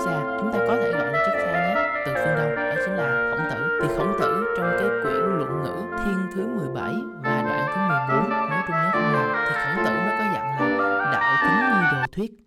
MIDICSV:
0, 0, Header, 1, 6, 480
1, 0, Start_track
1, 0, Key_signature, -1, "major"
1, 0, Tempo, 408441
1, 622, Time_signature, 4, 2, 24, 8
1, 5423, Tempo, 437956
1, 8310, Key_signature, -1, "minor"
1, 8783, Tempo, 414938
1, 13841, End_track
2, 0, Start_track
2, 0, Title_t, "Flute"
2, 0, Program_c, 0, 73
2, 0, Note_on_c, 0, 84, 53
2, 584, Note_off_c, 0, 84, 0
2, 1100, Note_on_c, 0, 82, 46
2, 1186, Note_off_c, 0, 82, 0
2, 2053, Note_on_c, 0, 82, 52
2, 2139, Note_off_c, 0, 82, 0
2, 3012, Note_on_c, 0, 82, 50
2, 3098, Note_off_c, 0, 82, 0
2, 3981, Note_on_c, 0, 82, 50
2, 4067, Note_off_c, 0, 82, 0
2, 4942, Note_on_c, 0, 84, 47
2, 5029, Note_off_c, 0, 84, 0
2, 5424, Note_on_c, 0, 86, 46
2, 5507, Note_off_c, 0, 86, 0
2, 5889, Note_on_c, 0, 84, 40
2, 5975, Note_off_c, 0, 84, 0
2, 6865, Note_on_c, 0, 84, 38
2, 6952, Note_off_c, 0, 84, 0
2, 7819, Note_on_c, 0, 84, 38
2, 7908, Note_off_c, 0, 84, 0
2, 8316, Note_on_c, 0, 81, 68
2, 10195, Note_off_c, 0, 81, 0
2, 10242, Note_on_c, 0, 79, 61
2, 10728, Note_on_c, 0, 77, 57
2, 10745, Note_off_c, 0, 79, 0
2, 11200, Note_on_c, 0, 81, 64
2, 11218, Note_off_c, 0, 77, 0
2, 12146, Note_off_c, 0, 81, 0
2, 12153, Note_on_c, 0, 82, 71
2, 12622, Note_off_c, 0, 82, 0
2, 12638, Note_on_c, 0, 86, 75
2, 13571, Note_off_c, 0, 86, 0
2, 13591, Note_on_c, 0, 81, 70
2, 13841, Note_off_c, 0, 81, 0
2, 13841, End_track
3, 0, Start_track
3, 0, Title_t, "Oboe"
3, 0, Program_c, 1, 68
3, 0, Note_on_c, 1, 77, 52
3, 592, Note_off_c, 1, 77, 0
3, 1106, Note_on_c, 1, 77, 51
3, 1275, Note_off_c, 1, 77, 0
3, 2054, Note_on_c, 1, 77, 52
3, 2226, Note_off_c, 1, 77, 0
3, 3022, Note_on_c, 1, 79, 51
3, 3192, Note_off_c, 1, 79, 0
3, 3976, Note_on_c, 1, 79, 50
3, 4149, Note_off_c, 1, 79, 0
3, 4947, Note_on_c, 1, 77, 46
3, 5118, Note_off_c, 1, 77, 0
3, 5443, Note_on_c, 1, 77, 43
3, 5605, Note_off_c, 1, 77, 0
3, 5898, Note_on_c, 1, 76, 40
3, 6068, Note_off_c, 1, 76, 0
3, 6855, Note_on_c, 1, 77, 36
3, 7031, Note_off_c, 1, 77, 0
3, 7825, Note_on_c, 1, 77, 39
3, 8000, Note_off_c, 1, 77, 0
3, 8301, Note_on_c, 1, 69, 69
3, 8410, Note_off_c, 1, 69, 0
3, 8535, Note_on_c, 1, 72, 67
3, 8777, Note_on_c, 1, 74, 64
3, 8794, Note_off_c, 1, 72, 0
3, 9023, Note_off_c, 1, 74, 0
3, 9031, Note_on_c, 1, 77, 78
3, 9138, Note_off_c, 1, 77, 0
3, 9258, Note_on_c, 1, 76, 79
3, 9368, Note_off_c, 1, 76, 0
3, 9504, Note_on_c, 1, 74, 69
3, 9615, Note_off_c, 1, 74, 0
3, 9746, Note_on_c, 1, 73, 79
3, 9858, Note_off_c, 1, 73, 0
3, 9987, Note_on_c, 1, 76, 88
3, 10234, Note_on_c, 1, 74, 88
3, 10251, Note_off_c, 1, 76, 0
3, 10471, Note_on_c, 1, 72, 76
3, 10488, Note_off_c, 1, 74, 0
3, 10705, Note_on_c, 1, 70, 82
3, 10723, Note_off_c, 1, 72, 0
3, 10951, Note_on_c, 1, 69, 77
3, 10968, Note_off_c, 1, 70, 0
3, 11184, Note_off_c, 1, 69, 0
3, 11191, Note_on_c, 1, 69, 73
3, 11904, Note_off_c, 1, 69, 0
3, 12146, Note_on_c, 1, 74, 89
3, 12386, Note_on_c, 1, 77, 79
3, 12403, Note_off_c, 1, 74, 0
3, 12626, Note_on_c, 1, 79, 75
3, 12643, Note_off_c, 1, 77, 0
3, 12858, Note_off_c, 1, 79, 0
3, 12865, Note_on_c, 1, 82, 98
3, 13102, Note_on_c, 1, 81, 91
3, 13119, Note_off_c, 1, 82, 0
3, 13336, Note_on_c, 1, 79, 95
3, 13354, Note_off_c, 1, 81, 0
3, 13559, Note_off_c, 1, 79, 0
3, 13566, Note_on_c, 1, 78, 97
3, 13678, Note_off_c, 1, 78, 0
3, 13841, End_track
4, 0, Start_track
4, 0, Title_t, "Clarinet"
4, 0, Program_c, 2, 71
4, 0, Note_on_c, 2, 65, 67
4, 378, Note_off_c, 2, 65, 0
4, 619, Note_on_c, 2, 70, 83
4, 1062, Note_off_c, 2, 70, 0
4, 1088, Note_on_c, 2, 74, 76
4, 1198, Note_off_c, 2, 74, 0
4, 1329, Note_on_c, 2, 76, 82
4, 1566, Note_on_c, 2, 74, 87
4, 1584, Note_off_c, 2, 76, 0
4, 1812, Note_on_c, 2, 77, 83
4, 1830, Note_off_c, 2, 74, 0
4, 2050, Note_off_c, 2, 77, 0
4, 2055, Note_on_c, 2, 76, 78
4, 2162, Note_off_c, 2, 76, 0
4, 2286, Note_on_c, 2, 74, 84
4, 2537, Note_on_c, 2, 72, 96
4, 2555, Note_off_c, 2, 74, 0
4, 2765, Note_on_c, 2, 70, 79
4, 2783, Note_off_c, 2, 72, 0
4, 3001, Note_off_c, 2, 70, 0
4, 3008, Note_on_c, 2, 74, 78
4, 3235, Note_off_c, 2, 74, 0
4, 3242, Note_on_c, 2, 72, 72
4, 3352, Note_off_c, 2, 72, 0
4, 3487, Note_on_c, 2, 70, 81
4, 4459, Note_on_c, 2, 65, 80
4, 4476, Note_off_c, 2, 70, 0
4, 4701, Note_on_c, 2, 67, 74
4, 4719, Note_off_c, 2, 65, 0
4, 4928, Note_off_c, 2, 67, 0
4, 4935, Note_on_c, 2, 69, 70
4, 5189, Note_on_c, 2, 70, 67
4, 5207, Note_off_c, 2, 69, 0
4, 5435, Note_on_c, 2, 72, 77
4, 5451, Note_off_c, 2, 70, 0
4, 5662, Note_on_c, 2, 70, 66
4, 5678, Note_off_c, 2, 72, 0
4, 5886, Note_on_c, 2, 69, 62
4, 5902, Note_off_c, 2, 70, 0
4, 6134, Note_on_c, 2, 67, 59
4, 6150, Note_off_c, 2, 69, 0
4, 6372, Note_off_c, 2, 67, 0
4, 6385, Note_on_c, 2, 65, 65
4, 8044, Note_off_c, 2, 65, 0
4, 8315, Note_on_c, 2, 65, 54
4, 8480, Note_off_c, 2, 65, 0
4, 9270, Note_on_c, 2, 67, 57
4, 9437, Note_off_c, 2, 67, 0
4, 10246, Note_on_c, 2, 65, 59
4, 10410, Note_off_c, 2, 65, 0
4, 11196, Note_on_c, 2, 65, 61
4, 11364, Note_off_c, 2, 65, 0
4, 12160, Note_on_c, 2, 62, 64
4, 12325, Note_off_c, 2, 62, 0
4, 13111, Note_on_c, 2, 62, 68
4, 13277, Note_off_c, 2, 62, 0
4, 13841, End_track
5, 0, Start_track
5, 0, Title_t, "French horn"
5, 0, Program_c, 3, 60
5, 0, Note_on_c, 3, 60, 54
5, 589, Note_off_c, 3, 60, 0
5, 1099, Note_on_c, 3, 62, 52
5, 1270, Note_off_c, 3, 62, 0
5, 2047, Note_on_c, 3, 62, 51
5, 2220, Note_off_c, 3, 62, 0
5, 3007, Note_on_c, 3, 62, 51
5, 3180, Note_off_c, 3, 62, 0
5, 3973, Note_on_c, 3, 62, 56
5, 4147, Note_off_c, 3, 62, 0
5, 4946, Note_on_c, 3, 65, 45
5, 5118, Note_off_c, 3, 65, 0
5, 5424, Note_on_c, 3, 65, 42
5, 5590, Note_off_c, 3, 65, 0
5, 5879, Note_on_c, 3, 60, 43
5, 6054, Note_off_c, 3, 60, 0
5, 6850, Note_on_c, 3, 57, 36
5, 7026, Note_off_c, 3, 57, 0
5, 7825, Note_on_c, 3, 57, 40
5, 8000, Note_off_c, 3, 57, 0
5, 8307, Note_on_c, 3, 57, 56
5, 8474, Note_off_c, 3, 57, 0
5, 9272, Note_on_c, 3, 57, 55
5, 9439, Note_off_c, 3, 57, 0
5, 10243, Note_on_c, 3, 57, 60
5, 10409, Note_off_c, 3, 57, 0
5, 11203, Note_on_c, 3, 57, 61
5, 11369, Note_off_c, 3, 57, 0
5, 12155, Note_on_c, 3, 58, 62
5, 12322, Note_off_c, 3, 58, 0
5, 13109, Note_on_c, 3, 60, 64
5, 13276, Note_off_c, 3, 60, 0
5, 13841, End_track
6, 0, Start_track
6, 0, Title_t, "Bassoon"
6, 0, Program_c, 4, 70
6, 0, Note_on_c, 4, 45, 57
6, 580, Note_off_c, 4, 45, 0
6, 614, Note_on_c, 4, 46, 69
6, 1013, Note_off_c, 4, 46, 0
6, 1568, Note_on_c, 4, 41, 62
6, 1967, Note_off_c, 4, 41, 0
6, 2526, Note_on_c, 4, 46, 72
6, 2927, Note_off_c, 4, 46, 0
6, 3494, Note_on_c, 4, 46, 57
6, 3893, Note_off_c, 4, 46, 0
6, 4457, Note_on_c, 4, 45, 66
6, 4858, Note_off_c, 4, 45, 0
6, 5423, Note_on_c, 4, 46, 52
6, 5808, Note_off_c, 4, 46, 0
6, 5888, Note_on_c, 4, 48, 56
6, 6287, Note_off_c, 4, 48, 0
6, 6369, Note_on_c, 4, 41, 55
6, 6773, Note_off_c, 4, 41, 0
6, 7345, Note_on_c, 4, 36, 43
6, 7748, Note_off_c, 4, 36, 0
6, 8315, Note_on_c, 4, 50, 65
6, 8707, Note_off_c, 4, 50, 0
6, 9268, Note_on_c, 4, 49, 58
6, 9672, Note_off_c, 4, 49, 0
6, 10232, Note_on_c, 4, 50, 71
6, 10634, Note_off_c, 4, 50, 0
6, 11191, Note_on_c, 4, 45, 59
6, 11596, Note_off_c, 4, 45, 0
6, 12156, Note_on_c, 4, 43, 77
6, 12553, Note_off_c, 4, 43, 0
6, 13104, Note_on_c, 4, 42, 68
6, 13504, Note_off_c, 4, 42, 0
6, 13841, End_track
0, 0, End_of_file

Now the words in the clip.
gia. Chúng ta có thể gọi là triết gia nhé, từ phương đông, đó chính là khổng tử. Thì khổng tử trong cái quyển luận ngữ thiên thứ 17 và đoạn thứ 14 nếu trung nhớ không lầm, thì khổng tử mới có dặn là đạo thính nhi đồ thuyết